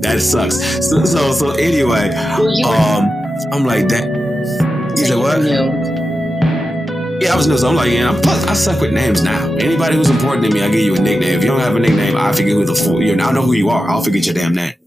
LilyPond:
<<
  \new Staff \with { instrumentName = "Lead electric guitar" } { \time 4/4 \key a \major \tempo 4 = 66 r8 cis''4. e''4 fis''8 e''8 | d''4 cis''4 e''4. b'8~ | b'8 cis''4. cis''8 b'8 gis'8 b'8~ | b'2~ b'8 r4. | }
  \new Staff \with { instrumentName = "Tine electric piano" } { \time 4/4 \key a \major <e, d gis b cis' fis'>2 <e gis b cis' gis'>2 | <cis d a b fis'>2 <e a b cis' gis'>2 | <e, d gis b cis' fis'>2 <e gis b cis' gis'>2 | <d a b cis' fis'>2 <e a b cis' gis'>4 r4 | }
  \new Staff \with { instrumentName = "Ambient pad" } { \clef bass \time 4/4 \key a \major << { <e, b, cis''>2 e''2 | b'1 | <e, b, cis''>2 e'2 | d2 r2 | } \\ { <d fis gis'>2 <cis b>2 | <b, fis a>2 <a, gis'>2 | <d fis>2 <cis b>2 | <b, a cis'>2 <a, gis'>4 r4 | } >> }
  \new DrumStaff \with { instrumentName = "Drums" } \drummode { \time 4/4 hh8 hh8 <hh sn>16 hh16 hh8 hh8 hh8 <hh sn>8 hh8 | hh8 hh8 <hh sn>16 hh16 hh8 hh8 hh8 <hh sn>8 hh8 | hh8 hh8 <hh sn>16 hh16 hh8 hh8 hh8 <hh sn>8 hh8 | hh8 hh8 <hh sn>16 hh16 <hh sn>8 hh8 hh8 r4 | }
>>